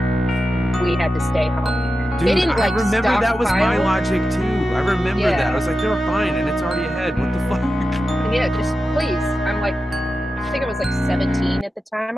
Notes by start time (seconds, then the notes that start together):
Already playing: B1 B2 C#3 F#3 D#4 F#4 F#6
0.29 A#4
0.74 F#4 D#6
1.20 C#4
1.66 A#3 F#6
2.12 C#4
2.58 F#4 F#6
3.03 C#4
3.49 B1 B2 D#4 F#6
3.96 A#3
4.41 F#3 F#4
4.87 A#3 D#6
5.33 D#4 F#4
5.79 D#4 D#6
6.24 F#3
6.71 A#3 F#6
7.16 B1 B2 B3
7.62 G#3 C#4
8.08 D#3 D#4 D#6
8.54 G#3
9.00 G#4 G#6
9.45 D#4
9.92 D#3 G#6
10.37 G#3
10.83 B1 B2 C#4 F#6
11.28 A#3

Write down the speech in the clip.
That's funny. we had to stay home. Dude, didn't, I like, remember that was my logic too. I remember that. I was like, they're fine and it's already ahead. What the fuck? Yeah, just please. I'm like, I think I was like 17 at the time.